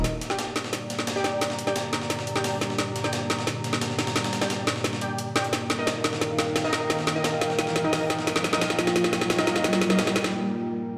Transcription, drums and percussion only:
0.04 snare soft
0.04 closed hi-hat loud
0.04 closed hi-hat medium
0.21 snare soft
0.21 closed hi-hat medium
0.30 snare soft
0.39 snare loud
0.39 closed hi-hat medium
0.56 snare soft
0.56 closed hi-hat medium
0.64 snare medium
0.73 snare soft
0.73 closed hi-hat medium
0.90 snare soft
0.90 closed hi-hat medium
0.99 snare soft
1.07 snare loud
1.07 closed hi-hat medium
1.16 snare soft
1.24 snare soft
1.24 snare medium
1.24 closed hi-hat medium
1.41 snare medium
1.41 closed hi-hat medium
1.50 snare medium
1.59 closed hi-hat medium
1.67 snare soft
1.76 snare loud
1.76 closed hi-hat medium
1.93 snare medium
1.93 closed hi-hat medium
2.02 snare soft
2.10 snare medium
2.10 closed hi-hat medium
2.19 snare medium
2.27 closed hi-hat medium
2.36 snare soft
2.44 snare loud
2.44 closed hi-hat medium
2.44 open hi-hat medium
2.61 snare medium
2.61 closed hi-hat medium
2.70 snare soft
2.79 snare medium
2.79 closed hi-hat medium
2.96 snare soft
2.96 closed hi-hat medium
3.04 snare medium
3.13 snare loud
3.13 closed hi-hat medium
3.30 snare medium
3.30 closed hi-hat medium
3.39 snare medium
3.47 snare medium
3.47 closed hi-hat medium
3.64 snare soft
3.64 closed hi-hat medium
3.73 snare medium
3.81 snare loud
3.81 closed hi-hat medium
3.90 snare soft
3.99 snare medium
3.99 snare loud
3.99 closed hi-hat medium
4.07 snare loud
4.07 closed hi-hat medium
4.16 snare medium
4.16 snare loud
4.16 closed hi-hat medium
4.24 snare loud
4.24 closed hi-hat medium
4.33 snare loud
4.33 closed hi-hat medium
4.41 snare medium
4.41 snare loud
4.41 closed hi-hat medium
4.50 snare loud
4.50 closed hi-hat medium
4.67 snare medium
4.67 closed hi-hat medium
4.76 snare medium
4.84 snare medium
4.84 closed hi-hat medium
4.93 snare medium
5.01 closed hi-hat medium
5.18 closed hi-hat medium
5.36 snare medium
5.36 snare soft
5.36 closed hi-hat medium
5.44 closed hi-hat medium
5.53 snare medium
5.53 closed hi-hat medium
5.70 snare medium
5.70 snare soft
5.70 closed hi-hat medium
5.87 snare medium
5.87 snare loud
5.87 closed hi-hat medium
6.04 snare medium
6.04 closed hi-hat medium
6.13 snare medium
6.21 snare medium
6.21 closed hi-hat medium
6.39 snare medium
6.39 snare soft
6.39 closed hi-hat medium
6.56 snare medium
6.56 snare loud
6.56 closed hi-hat medium
6.64 snare soft
6.73 snare medium
6.73 closed hi-hat medium
6.90 snare medium
6.90 closed hi-hat medium
6.99 snare medium
7.07 snare medium
7.07 closed hi-hat medium
7.24 snare medium
7.24 snare loud
7.24 closed hi-hat medium
7.41 snare medium
7.41 closed hi-hat medium
7.50 snare medium
7.59 snare medium
7.59 closed hi-hat medium
7.67 snare medium
7.76 snare medium
7.76 closed hi-hat medium
7.93 snare loud
7.93 snare medium
7.93 closed hi-hat medium
7.93 open hi-hat medium
8.10 snare medium
8.10 closed hi-hat medium
8.19 snare medium
8.27 snare medium
8.27 closed hi-hat loud
8.27 closed hi-hat medium
8.36 snare medium
8.44 snare medium
8.44 snare soft
8.44 closed hi-hat medium
8.53 snare medium
8.61 snare medium
8.61 snare loud
8.61 closed hi-hat loud
8.61 closed hi-hat medium
8.70 snare medium
8.79 snare medium
8.79 closed hi-hat medium
8.87 snare medium
8.96 snare medium
8.96 closed hi-hat loud
8.96 closed hi-hat medium
9.04 snare medium
9.13 snare loud
9.13 snare soft
9.13 closed hi-hat medium
9.21 snare medium
9.30 snare loud
9.30 closed hi-hat loud
9.30 closed hi-hat medium
9.39 snare medium
9.39 snare soft
9.47 snare loud
9.47 snare medium
9.47 closed hi-hat medium
9.56 snare medium
9.64 snare loud
9.64 closed hi-hat loud
9.64 closed hi-hat medium
9.73 snare loud
9.73 snare medium
9.81 snare loud
9.81 closed hi-hat medium
9.90 snare medium
9.99 snare loud
9.99 closed hi-hat medium
9.99 closed hi-hat loud
10.07 snare medium
10.16 snare loud
10.16 closed hi-hat medium
10.24 snare medium

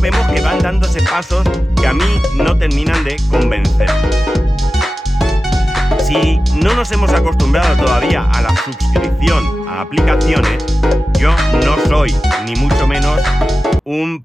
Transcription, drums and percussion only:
0.05 high bongo medium
0.13 clap loud
0.13 closed hi-hat medium
0.28 kick medium
0.37 open hi-hat medium
0.60 kick loud
0.60 cross-stick soft
0.60 closed hi-hat medium
0.83 open hi-hat loud
0.99 closed hi-hat medium
1.07 clap loud
1.07 closed hi-hat medium
1.22 closed hi-hat medium
1.30 open hi-hat medium
1.46 kick loud
1.46 cross-stick medium
1.46 closed hi-hat soft
1.54 closed hi-hat medium
1.77 kick loud
1.77 open hi-hat loud
2.01 clap loud
2.01 closed hi-hat medium
2.16 kick medium
2.24 open hi-hat medium
2.24 high bongo medium
2.39 high bongo medium
2.48 kick loud
2.48 cross-stick soft
2.48 closed hi-hat medium
2.71 open hi-hat loud
2.86 kick loud
2.86 closed hi-hat medium
2.95 clap loud
2.95 closed hi-hat medium
3.10 closed hi-hat medium
3.18 open hi-hat medium
3.33 cross-stick medium
3.33 closed hi-hat soft
3.41 closed hi-hat medium
3.65 kick loud
3.65 open hi-hat loud
3.80 high bongo medium
3.88 clap loud
3.88 closed hi-hat medium
4.04 kick medium
4.12 open hi-hat medium
4.35 kick loud
4.35 cross-stick soft
4.35 closed hi-hat medium
4.59 open hi-hat loud
4.74 closed hi-hat medium
4.82 clap loud
4.82 closed hi-hat medium
4.97 closed hi-hat medium
5.05 open hi-hat medium
5.21 kick loud
5.21 cross-stick medium
5.21 closed hi-hat soft
5.29 closed hi-hat medium
5.52 kick loud
5.52 open hi-hat loud
5.76 clap loud
5.76 closed hi-hat medium
5.99 open hi-hat medium
5.99 high bongo medium
6.15 high bongo medium
6.23 kick loud
6.23 cross-stick soft
6.23 closed hi-hat medium
6.46 open hi-hat loud
6.61 kick loud
6.61 closed hi-hat medium
6.70 clap loud
6.70 closed hi-hat medium
6.85 closed hi-hat medium
6.93 open hi-hat medium
7.08 cross-stick medium
7.08 closed hi-hat soft
7.16 closed hi-hat medium
7.40 kick loud
7.40 open hi-hat loud
7.55 high bongo medium
7.63 clap loud
7.63 closed hi-hat medium
7.79 kick medium
7.87 open hi-hat medium
8.10 kick loud
8.10 cross-stick soft
8.10 closed hi-hat medium
8.34 open hi-hat loud
8.49 closed hi-hat medium
8.57 clap loud
8.57 closed hi-hat medium
8.72 closed hi-hat medium
8.80 open hi-hat medium
8.96 kick loud
8.96 cross-stick medium
8.96 closed hi-hat soft
8.96 high bongo medium
9.04 closed hi-hat medium
9.27 kick loud
9.27 open hi-hat loud
9.98 kick loud
9.98 cross-stick soft
9.98 closed hi-hat medium
10.13 high bongo medium
10.21 open hi-hat loud
10.36 kick loud
10.36 closed hi-hat medium
10.44 clap loud
10.44 closed hi-hat medium
10.60 closed hi-hat medium
10.68 open hi-hat medium
10.83 cross-stick medium
10.83 closed hi-hat soft
10.91 closed hi-hat medium
10.91 high bongo medium
11.15 kick loud
11.15 open hi-hat loud
11.15 high bongo medium
11.30 clap medium
11.38 clap loud
11.38 closed hi-hat medium
11.62 open hi-hat loud
11.85 kick loud
11.85 cross-stick soft
11.85 closed hi-hat medium
12.08 open hi-hat loud
12.24 closed hi-hat medium
12.32 clap loud
12.32 closed hi-hat medium
12.47 closed hi-hat medium
12.55 open hi-hat medium
12.71 kick loud
12.71 cross-stick medium
12.71 clap medium
12.71 closed hi-hat soft
12.79 closed hi-hat medium
13.02 open hi-hat loud
13.17 high bongo medium
13.26 clap loud
13.26 closed hi-hat medium
13.49 open hi-hat medium
13.64 closed hi-hat soft
13.73 kick loud
13.73 cross-stick soft
13.73 closed hi-hat medium

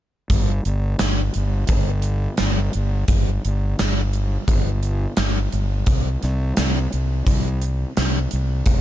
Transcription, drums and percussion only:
0.30 kick loud
0.30 closed hi-hat medium
0.65 closed hi-hat medium
0.99 snare loud
0.99 closed hi-hat medium
1.34 closed hi-hat medium
1.67 kick loud
1.67 closed hi-hat medium
2.02 closed hi-hat medium
2.37 snare loud
2.37 closed hi-hat medium
2.73 closed hi-hat medium
3.08 kick loud
3.08 closed hi-hat loud
3.45 closed hi-hat medium
3.79 snare loud
3.79 closed hi-hat medium
4.13 closed hi-hat medium
4.48 kick loud
4.48 closed hi-hat medium
4.83 closed hi-hat medium
5.17 snare loud
5.17 closed hi-hat medium
5.52 closed hi-hat medium
5.86 kick loud
5.86 closed hi-hat medium
6.23 snare soft
6.23 closed hi-hat medium
6.57 snare loud
6.57 closed hi-hat medium
6.93 closed hi-hat medium
7.27 kick loud
7.27 closed hi-hat loud
7.62 closed hi-hat medium
7.97 snare loud
7.97 closed hi-hat medium
8.31 closed hi-hat medium
8.66 kick loud
8.66 closed hi-hat medium

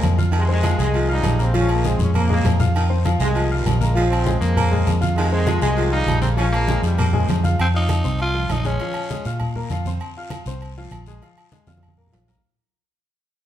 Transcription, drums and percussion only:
0.03 high conga medium
0.03 low timbale medium
0.03 low agogo medium
0.03 short guiro medium
0.19 high conga medium
0.19 short guiro medium
0.33 low agogo loud
0.33 long guiro medium
0.49 high conga soft
0.63 high conga loud
0.63 low agogo loud
0.63 short guiro medium
0.78 high conga soft
0.78 short guiro medium
0.94 high conga soft
0.94 low agogo medium
0.94 long guiro medium
1.23 high conga medium
1.23 low timbale medium
1.23 low agogo loud
1.23 short guiro medium
1.40 short guiro medium
1.54 high conga medium
1.54 low agogo medium
1.54 long guiro medium
1.69 low agogo loud
1.84 high conga medium
1.84 short guiro medium
1.99 low conga medium
1.99 short guiro medium
2.14 low conga medium
2.14 low agogo loud
2.14 long guiro medium
2.30 low conga medium
2.45 low conga loud
2.45 low timbale medium
2.45 low agogo medium
2.45 short guiro medium
2.60 low conga loud
2.60 short guiro medium
2.75 high conga soft
2.75 low agogo loud
2.75 long guiro medium
2.91 high conga soft
3.05 high conga loud
3.05 low agogo loud
3.05 short guiro medium
3.20 high conga soft
3.20 short guiro medium
3.35 high conga soft
3.35 low agogo medium
3.35 long guiro medium
3.52 high conga soft
3.66 high conga medium
3.66 low timbale medium
3.66 low agogo loud
3.66 short guiro medium
3.81 high conga medium
3.81 short guiro medium
3.97 high conga soft
3.97 low agogo medium
3.97 long guiro medium
4.12 high conga soft
4.12 low agogo loud
4.26 high conga loud
4.26 short guiro medium
4.42 high conga soft
4.42 short guiro medium
4.57 high conga soft
4.57 low conga medium
4.57 low agogo loud
4.57 long guiro medium
4.73 high conga soft
4.73 low conga medium
4.87 high conga medium
4.87 low agogo medium
4.87 short guiro medium
5.02 high conga medium
5.02 short guiro medium
5.16 high conga soft
5.16 low agogo loud
5.16 long guiro medium
5.33 high conga soft
5.47 high conga loud
5.47 low agogo loud
5.47 short guiro medium
5.62 high conga soft
5.62 short guiro medium
5.77 high conga soft
5.77 low agogo medium
5.77 long guiro medium
5.93 high conga soft
6.08 high conga loud
6.08 low agogo loud
6.08 short guiro medium
6.22 high conga medium
6.22 short guiro medium
6.37 high conga soft
6.37 low agogo medium
6.37 long guiro medium
6.53 high conga soft
6.53 low agogo loud
6.68 high conga loud
6.68 short guiro medium
6.83 high conga soft
6.83 short guiro medium
6.99 high conga soft
6.99 low conga medium
6.99 low agogo loud
6.99 long guiro medium
7.13 high conga soft
7.13 low conga medium
7.29 high conga medium
7.29 low timbale medium
7.29 low agogo medium
7.29 short guiro medium
7.44 high conga medium
7.44 short guiro medium
7.59 high conga soft
7.59 low agogo loud
7.59 long guiro medium
7.75 high conga soft
7.89 high conga loud
7.89 low agogo loud
7.89 short guiro medium
8.04 high conga soft
8.04 short guiro medium
8.19 high conga soft
8.19 low agogo medium
8.19 long guiro medium
8.50 high conga medium
8.50 low timbale medium
8.50 low agogo loud
8.50 short guiro medium
8.65 high conga medium
8.65 short guiro medium
8.80 low agogo medium
8.80 long guiro medium
8.94 high conga soft
8.94 low agogo loud
9.10 high conga loud
9.10 short guiro medium
9.25 high conga soft
9.25 short guiro medium
9.40 high conga soft
9.40 low conga medium
9.40 low agogo loud
9.40 long guiro medium
9.56 high conga soft
9.56 low conga medium
9.70 high conga medium
9.70 low agogo medium
9.70 short guiro medium
9.85 high conga medium
9.85 short guiro medium
10.00 high conga soft
10.00 low agogo loud
10.00 long guiro medium
10.16 high conga soft
10.30 high conga loud
10.30 low agogo loud
10.30 short guiro medium
10.46 high conga soft
10.46 short guiro medium
10.61 high conga soft
10.61 low agogo medium
10.61 long guiro medium
10.77 high conga soft
10.91 high conga loud
10.91 low agogo loud
10.91 short guiro medium
11.06 high conga medium
11.06 short guiro medium
11.22 low agogo medium
11.22 long guiro medium
11.36 high conga soft
11.36 low agogo loud
11.52 high conga loud
11.52 short guiro medium
11.67 high conga loud
11.67 high timbale medium
11.67 short guiro medium
11.77 high conga loud
11.83 low agogo medium
11.83 long guiro medium
11.88 high conga loud
11.97 low conga medium
12.07 low conga medium
12.13 low timbale loud
12.13 low agogo medium
12.13 short guiro medium
12.28 low conga medium
12.28 low timbale medium
12.28 short guiro medium
12.38 low conga medium

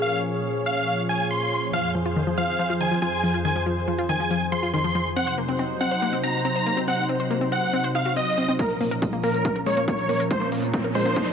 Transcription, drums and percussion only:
8.59 kick loud
8.59 closed hi-hat medium
8.70 closed hi-hat soft
8.81 open hi-hat medium
8.91 closed hi-hat soft
9.02 kick loud
9.02 closed hi-hat soft
9.13 closed hi-hat soft
9.23 open hi-hat loud
9.34 closed hi-hat soft
9.45 kick loud
9.45 closed hi-hat medium
9.56 closed hi-hat soft
9.66 open hi-hat medium
9.77 closed hi-hat medium
9.88 kick loud
9.88 closed hi-hat medium
9.99 closed hi-hat soft
10.09 open hi-hat loud
10.20 closed hi-hat medium
10.31 kick loud
10.31 closed hi-hat soft
10.41 closed hi-hat soft
10.52 open hi-hat loud
10.63 closed hi-hat soft
10.74 kick loud
10.74 closed hi-hat soft
10.84 closed hi-hat soft
10.95 open hi-hat loud
11.06 closed hi-hat soft
11.16 kick loud
11.16 closed hi-hat soft
11.27 closed hi-hat soft

